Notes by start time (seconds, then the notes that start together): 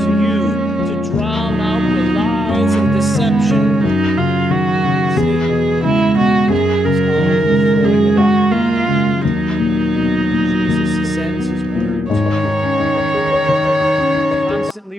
Already playing: F2 F3 G#3 C#4 F#4
0.08 G#3
0.44 A#3
0.79 F3
1.13 D#2 F#3 D#4
1.48 A#2
1.83 B2
2.17 A#2
2.49 F#2 G#3 C#4
2.84 C#3
3.15 D#3 G#3 B3
3.49 C#3 C#4
3.83 F#2 F#3 D#4
4.17 C#3 F4
4.50 D#3 F#4
4.84 C#3
5.16 E2 E3 G#4
5.49 B2
5.83 C#3 G#3 E4
6.16 B2 F#4
6.49 F#2 F#3 G#4
6.85 C#3 A#4
7.18 D#3 F#3
7.48 C#3 G#3
7.83 F#2 G#4
8.17 G#3 F#4
8.51 A#3 F4
8.86 C#3 G#3
9.22 D#2 F#3 D#4
9.59 A#2
9.95 B2
10.31 A#2
10.68 D#2
11.04 A#3
11.39 B3
11.75 A#2
12.10 G#2 D#3 C#5
12.26 C#5
12.45 D#4
12.63 C#4
12.80 D#4
12.97 C#5
13.14 G#4
13.32 C#5
13.49 D#3
13.64 C#5
13.81 D#4
13.98 C#4
14.15 D#4
14.31 C#5
14.50 G#4